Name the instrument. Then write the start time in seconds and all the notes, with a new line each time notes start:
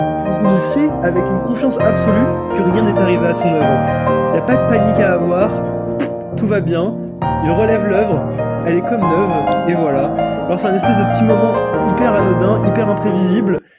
grand piano
Already playing: D#2 D#3 G5
0.00 D#5
0.25 C5 D#5
0.43 A#3 D#4 G4 C5
0.71 A#4 D5
0.88 C2 C3
1.16 G4 C5
1.35 A#3 E4 G4
1.61 A#4 D5
1.79 F1 F2 C5 D#5
2.08 A4 C5
2.25 A3 D#4 F4
2.50 F4 A#4
2.70 A#1 A#2
2.96 A#4 D5
3.15 G#3 A#3 F4
3.41 D5 F5
3.61 D#1 D#2 D#5 G5
3.88 C5 D#5
4.06 G3 A#3 D#4 G4 C5
4.32 A#4 D5
4.51 F1 F2 C5 D#5
4.76 D5 F5
4.95 F3 A3 C4 A4 D5
5.21 A4 C5
5.41 A#1 A#2 A#4 D5
5.86 F3 A#3 D4
6.32 F1 F2
6.77 F3 A#3 D4
7.22 D#1 D#2 G5 A#5
7.49 D#5 G5
7.67 G3 A#3 D#4 A#4 D#5
7.94 C#5 F5
8.12 D#1 D#2
8.38 A#4 D#5
8.57 G3 C#4 D#4
8.84 C#5 F5
9.01 G#1 G#2 G#5 C6
9.30 F5 G#5
9.47 G3 C4 D#4 C5 F5
9.74 D#5 F#5
9.92 A1 A2
10.19 D5 F5
10.37 A3 C4 D#4
10.63 D#5 F#5
10.83 A#1 A#2 D5 G5
11.10 D5 F5
11.29 G#3 A#3 D4 A#4 D5
11.54 G#4 C5
11.73 D#2 D#3 G3 A#3 D#4 G4 A#4
12.01 C5 D#5
12.18 A#1 A#2 G#3 A#3 F4 G#4 C5
12.45 A#4 D5
12.63 D#3 G4 A#4 D#5
13.07 F3 G#4
13.53 G3 A#4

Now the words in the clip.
il sait avec une confiance absolue que rien n'est arrivé à son œuvre. Il n'y a pas de panique à avoir. Tout va bien. Il relève l'œuvre. Elle est comme neuve. Et voilà. Alors c'est un espèce de petit moment hyper anodin, hyper imprévisible,